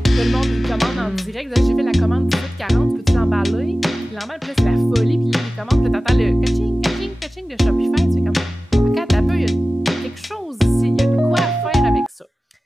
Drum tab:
CC |x---------------|----------------|----------------|----------------|
HH |x-x-x-x-x-x-x-x-|x-x-x-x-x-x-x-x-|x-x-x-x-x-x-x-x-|x-x-x-x-x-x-x-x-|
SD |---oo-------o---|----o--o----o---|----o-------o---|----o-------o---|
BD |o-------o-----o-|o-------o-----o-|o-------o-----o-|o-------o-----o-|